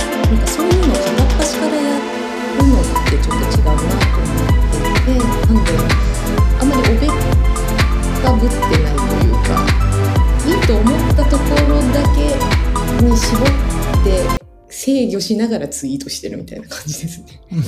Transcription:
Already playing: A3 C4 F4 C5 F5, riser
0.00 D5
0.11 A3 C4 F4 A4 C5, shaker
0.24 kick, snare, shaker
0.36 shaker
0.47 A3 C4 F4 A4 C5, snare, open hi-hat
0.58 A3 C4 F4 C5, high woodblock, shaker
0.70 G3 A3 B3 D4 F4 A4 B4 D5, kick, snare, shaker
0.83 snare, high woodblock, shaker
0.94 D5, snare, open hi-hat
1.06 A3 B3 F4 A4 B4, snare, shaker
1.17 A3 B3 F4 A4 B4, kick, snare, shaker
1.30 snare, shaker
1.42 D5, snare, open hi-hat
1.53 A3 B3 F4 A4 B4, snare, shaker
1.65 A3 B3 F4 A4 B4
1.89 A3 B3 F4 A4 B4
2.13 A3 B3 F4 A4 B4
2.36 A3 B3 F4 A4 B4
2.60 A1 B3 C4 E4 A4 B4 B5, kick, crash, shaker
2.72 shaker
2.84 open hi-hat
2.95 A1 B3 C4 E4 A4 B4 B5, shaker
3.07 kick, clap, shaker
3.20 shaker
3.31 A1 B3 C4 E4 A4 B4 B5, open hi-hat, high woodblock
3.43 shaker
3.54 kick, shaker
3.66 A1 B3 C4 E4 A4 B4 B5, shaker
3.78 open hi-hat, high woodblock
3.90 shaker
4.02 A1 B3 C4 E4 A4 C5 C6, kick, clap, shaker
4.14 high woodblock, shaker
4.25 open hi-hat
4.38 shaker
4.49 E1 G#2 B2 G#3 B3 E4 G#4 B4 B5, kick, shaker
4.61 shaker
4.73 open hi-hat
4.84 E1 G#3 B3 E4 G#4 B4 B5, shaker
4.96 kick, clap, shaker
5.08 shaker
5.20 E1 G#3 B3 E4 G#4 B4 B5, open hi-hat, high woodblock
5.32 shaker
5.43 kick, shaker
5.55 E1 G#3 B3 E4 G#4 B4 B5, shaker
5.67 clap, open hi-hat
5.79 high woodblock, shaker
5.90 E1 G#3 B3 E4 G#4 D5 D6, kick, clap, shaker
6.03 shaker
6.14 open hi-hat
6.26 shaker
6.38 F1 A2 C3 F3 A3 C4 F4 A4 C5 C6, kick, shaker
6.50 shaker
6.61 open hi-hat
6.73 F1 A3 C4 F4 A4 C5 C6, shaker
6.85 kick, clap, shaker
6.97 shaker
7.09 F1 A3 C4 F4 A4 C5 C6, open hi-hat, high woodblock
7.21 shaker
7.32 kick, shaker
7.44 F1 A3 C4 F4 A4 C5 C6, shaker
7.56 open hi-hat, high woodblock
7.68 shaker
7.79 F1 A3 C4 F4 A4 D5 D6, kick, clap, shaker
7.91 high woodblock, shaker
8.03 open hi-hat
8.15 shaker
8.27 G1 B2 D3 G3 B3 D4 G4 B4 B5, kick, shaker
8.39 shaker
8.50 open hi-hat
8.62 G1 G3 B3 D4 G4 B4 B5, shaker
8.74 kick, clap, shaker
8.86 shaker
8.98 G1 G3 B3 D4 G4 B4 B5, open hi-hat, high woodblock
9.10 shaker
9.21 kick, shaker
9.33 G1 G3 B3 D4 G4 B4 B5, shaker
9.45 clap, open hi-hat
9.57 G1 G3 B3 D4 G4 D5 D6, high woodblock, shaker
9.68 kick, clap, shaker
9.80 G2 G3 B3 D4 G4 E5 E6, shaker
9.92 open hi-hat
10.04 shaker
10.16 A1 C3 E3 A3 B3 C4 E4 A4 B4 B5, kick, shaker
10.28 shaker
10.39 open hi-hat
10.51 A1 B3 C4 E4 A4 B4 B5, shaker
10.63 kick, clap, shaker
10.75 shaker
10.86 A1 B3 C4 E4 A4 B4 B5, open hi-hat, high woodblock
10.99 shaker
11.10 kick, shaker
11.22 A1 B3 C4 E4 A4 B4 B5, shaker
11.34 open hi-hat, high woodblock
11.46 shaker
11.57 A1 B3 C4 E4 A4 C5 C6, kick, clap, shaker
11.69 high woodblock, shaker
11.81 open hi-hat
11.93 shaker
12.05 E1 G#2 B2 G#3 B3 E4 G#4 B4 B5, kick, shaker
12.17 shaker
12.28 open hi-hat
12.40 E1 G#3 B3 E4 G#4 B4 B5, shaker
12.52 kick, clap, shaker
12.64 shaker
12.75 E1 G#3 B3 E4 G#4 B4 B5, open hi-hat, high woodblock
12.88 shaker
12.99 kick, shaker
13.11 E1 G#3 B3 E4 G#4 B4 B5, shaker
13.23 clap, open hi-hat
13.35 high woodblock, shaker
13.46 E1 G#3 B3 E4 G#4 D5 D6, kick, clap, shaker
13.59 shaker
13.70 open hi-hat
13.82 shaker
13.93 F1 A2 C3 F3 A3 C4 F4 A4 C5 C6, kick, shaker
14.06 shaker
14.17 open hi-hat
14.29 F1 A3 C4 F4 A4 C5 C6, shaker

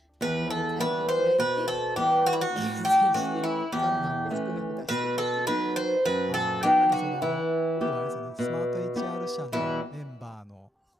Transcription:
0.21 E2 B4
0.50 A4
0.79 E3 G3 B3 B4
1.09 C5
1.38 B2 B4
1.68 A4
1.96 E3 G3 B3 G4
2.26 F#4
2.33 E4
2.41 F#4
2.56 A2
2.85 G4
3.14 E3 A3 C#4 F#4
3.44 E4
3.72 E2 G4
4.30 E3 A3 C#4
4.89 B2 B4
5.18 A4
5.47 F#3 B3 D#4 B4
5.76 C5
6.06 F#2 B4
6.34 A4
6.63 F#3 B3 D#4 G4
6.92 F#4
7.22 E3 E4
7.81 B3 E4 G4
8.39 B2
8.96 B3 E4 G4
9.52 E2 B2 E3 G3 B3 E4

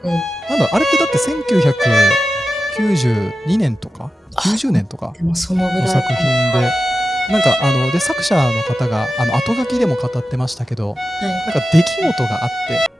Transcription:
0.08 G#5
0.44 E5
0.76 C#5
1.11 B4
1.43 B4
1.79 D5 E5
1.91 D5
2.10 C#5
2.47 D5
2.76 A4
5.58 F#5
6.10 E5
6.63 F#5
7.32 E5
7.63 C#5
8.01 D5
8.33 C#5
8.67 B4
8.98 D5
9.33 C#5
9.64 B4
10.98 F#5
11.50 E5
12.03 F#5
12.69 E5

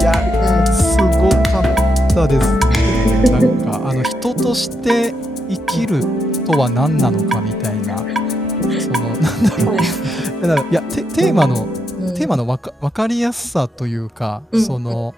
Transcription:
Already playing: A3 C4 D4 G4 C5 E5 G5
0.00 A1, closed hi-hat, cabasa
0.13 A3 F5, finger snap, kick, closed hi-hat, cabasa, low woodblock
0.33 A1 A4, cabasa
0.47 G3, cabasa
0.66 closed hi-hat, cabasa
0.79 C2 E4 F5, kick, closed hi-hat, cabasa
0.84 E5
0.99 C4, cabasa, low woodblock
1.12 cabasa
1.31 C2, closed hi-hat, frame drum, cabasa
1.45 finger snap, kick, closed hi-hat, cabasa
1.64 C4, frame drum, cabasa
1.77 C2 A3, cabasa, low woodblock
1.96 closed hi-hat, cabasa
2.10 A3, kick, closed hi-hat, cabasa
2.29 G1 A4, cabasa
2.41 G3, frame drum, cabasa
2.61 C2, closed hi-hat, cabasa, low woodblock
2.75 E4, finger snap, kick, closed hi-hat, cabasa
2.94 G1 C4, cabasa
3.08 cabasa
3.26 closed hi-hat, cabasa
3.38 E3 G3 A3 C4 G4 C5, cabasa
3.59 cabasa
3.73 cabasa
3.92 cabasa
4.05 cabasa, low woodblock
4.25 cabasa
4.35 E3 G3 A3 C4, cabasa
4.40 G4
4.58 cabasa
4.71 cabasa
4.90 cabasa, low woodblock
5.03 cabasa
5.23 cabasa
5.36 cabasa
5.55 cabasa
5.68 cabasa, low woodblock
5.88 cabasa
5.99 F3 G3 C4 D4, cabasa
6.03 G4
6.20 D4, cabasa
6.34 C4, cabasa
6.53 cabasa, low woodblock
6.60 G4
6.67 cabasa
6.71 E5
6.86 cabasa
6.97 F3 G3 C4 D4 G4, cabasa
7.19 cabasa
7.31 cabasa, low woodblock
7.51 cabasa
7.64 cabasa
7.84 cabasa
7.97 cabasa
8.16 cabasa, low woodblock
8.30 cabasa
8.49 cabasa
8.59 E3 G3 A3 C4, cabasa
8.63 G4
8.82 cabasa
8.94 cabasa, low woodblock
9.14 cabasa
9.27 cabasa
9.47 cabasa
9.57 E3 G3 A3 C4, cabasa
9.61 G4
9.78 cabasa, low woodblock
9.92 cabasa
10.11 cabasa
10.25 cabasa
10.44 cabasa
10.57 cabasa, low woodblock
10.77 cabasa
10.90 cabasa
11.09 cabasa
11.20 E3 G3 C4 G4 B4, cabasa
11.42 cabasa, low woodblock
11.55 cabasa
11.75 cabasa
11.88 cabasa
12.07 cabasa

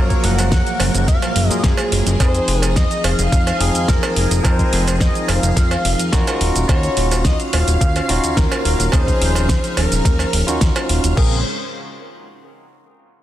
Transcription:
Already playing: F#2 F3 F#3 G#3 A#3 A#4 C#5
0.10 kick, closed hi-hat, shaker
0.24 F#1 F#5, open hi-hat
0.39 closed hi-hat, cowbell, shaker
0.52 F#2, kick, snare, closed hi-hat, shaker
0.67 closed hi-hat, shaker
0.80 F#1, open hi-hat, cowbell
0.94 F#1, closed hi-hat, shaker
1.08 F#2 F5, kick, snare, closed hi-hat, shaker
1.22 closed hi-hat, cowbell, shaker
1.36 F#1, open hi-hat
1.49 F#2 F#3 A#3 F4 G#4 D#5, closed hi-hat, shaker
1.64 F#2 G#4, kick, snare, closed hi-hat, shaker
1.77 closed hi-hat, cowbell, shaker
1.92 F#1, open hi-hat
2.07 F#1, closed hi-hat, shaker
2.19 F2 F3 C4 D#4 G#4 C5, kick, closed hi-hat, cowbell, shaker
2.34 closed hi-hat, shaker
2.48 F1, open hi-hat
2.61 A#4, closed hi-hat, cowbell, shaker
2.76 F2 D#5, kick, snare, closed hi-hat, shaker
2.91 closed hi-hat, shaker
3.04 F1 F5, open hi-hat, cowbell
3.19 F1, closed hi-hat, shaker
3.32 F2, kick, closed hi-hat, shaker
3.47 closed hi-hat, cowbell, shaker
3.59 F1 F3 C4 D#4 G#4, open hi-hat
3.75 F2, closed hi-hat, shaker
3.88 F2 A#4, kick, snare, closed hi-hat, shaker
4.03 closed hi-hat, cowbell, shaker
4.16 F1, open hi-hat
4.31 F1, closed hi-hat, shaker
4.43 F2 F3 C4 D#4 A#4 C5, kick, closed hi-hat, cowbell, shaker
4.59 kick, closed hi-hat, shaker
4.73 F1, open hi-hat
4.88 closed hi-hat, cowbell, shaker
5.00 F2 D#5, kick, snare, closed hi-hat, shaker
5.15 closed hi-hat, shaker
5.28 F1 F5, open hi-hat, cowbell
5.43 F1, closed hi-hat, shaker
5.57 F2, kick, snare, closed hi-hat, shaker
5.71 closed hi-hat, cowbell, shaker
5.85 F1, open hi-hat
5.99 F2, closed hi-hat, shaker
6.12 F2 C#4 D#4 F4 F#4 A#4, kick, snare, closed hi-hat, shaker
6.27 closed hi-hat, cowbell, shaker
6.41 D#1 C#4 F5, open hi-hat
6.56 D#1, closed hi-hat, shaker
6.68 D#2 C#4 D#4 F4 F#4 C#5, kick, closed hi-hat, cowbell, shaker
6.83 closed hi-hat, shaker
6.97 D#1, open hi-hat
7.11 closed hi-hat, cowbell, shaker
7.25 D#2 D#5, kick, snare, closed hi-hat, shaker
7.40 closed hi-hat, shaker
7.53 D#1 F5, open hi-hat, cowbell
7.67 D#1, closed hi-hat, shaker
7.81 D#2, kick, closed hi-hat, shaker
7.96 closed hi-hat, cowbell, shaker
8.08 D#1 C#4 D#4 F4 F#4, open hi-hat
8.24 D#2, closed hi-hat, shaker
8.37 D#2 A#4, kick, snare, closed hi-hat, shaker
8.52 closed hi-hat, cowbell, shaker
8.65 D#1, open hi-hat
8.79 D#1, closed hi-hat, shaker
8.92 D#2 F3 C#4 D#4 G#4 C5, kick, closed hi-hat, cowbell, shaker
9.08 kick, closed hi-hat, shaker
9.21 D#1, open hi-hat
9.35 closed hi-hat, cowbell, shaker
9.49 D#2, kick, snare, closed hi-hat, shaker
9.64 closed hi-hat, shaker
9.77 D#1 A#4, open hi-hat, cowbell
9.92 D#1, closed hi-hat, shaker
10.05 D#2, kick, snare, closed hi-hat, shaker
10.19 closed hi-hat, cowbell, shaker
10.33 D#1, open hi-hat
10.47 D#2 C#4 D#4 F4 F#4, closed hi-hat, shaker
10.61 D#2, kick, snare, closed hi-hat, shaker
10.76 closed hi-hat, cowbell, shaker
10.89 D#1, open hi-hat
11.04 D#1, closed hi-hat, shaker
11.16 A#1 C#3 G#3 A#3 C4 C#4 G#4 A#4 C5, kick, crash

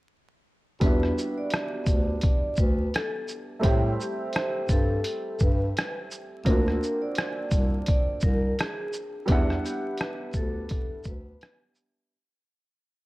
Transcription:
0.80 E2 G3 B3 D4 B4, kick, closed hi-hat
0.85 E4 F#4
1.03 cross-stick
1.18 shaker
1.38 D5
1.50 cross-stick, closed hi-hat
1.86 D2, kick, closed hi-hat, shaker
2.21 D5, kick, closed hi-hat
2.56 D2 B4, kick, shaker
2.94 A4, cross-stick, closed hi-hat
3.28 shaker
3.59 G3 A3 C4, closed hi-hat
3.64 A2 E4 G4, kick
4.00 G4, shaker
4.33 C5, cross-stick, closed hi-hat
4.69 G2 A4, kick, closed hi-hat, shaker
5.04 closed hi-hat
5.39 G2 B4, kick, shaker
5.77 cross-stick, closed hi-hat
6.11 shaker
6.45 D2 A#3 C4 D4 A#4, kick, closed hi-hat
6.50 F4 F#4
6.68 cross-stick
6.83 shaker
7.02 D5
7.15 cross-stick, closed hi-hat
7.51 C2, kick, closed hi-hat, shaker
7.86 D5, kick, closed hi-hat
8.21 C2 A#4, kick, shaker
8.59 G#4, cross-stick, closed hi-hat
8.93 shaker
9.26 E2 G3 B3 D4, kick, closed hi-hat
9.30 E4 F#5
9.50 cross-stick
9.66 G4, closed hi-hat, shaker
9.98 B4, cross-stick, closed hi-hat
10.33 D2 A4, kick, shaker
10.69 kick, closed hi-hat
11.04 D2 B4, kick, shaker
11.41 cross-stick, closed hi-hat
11.75 shaker

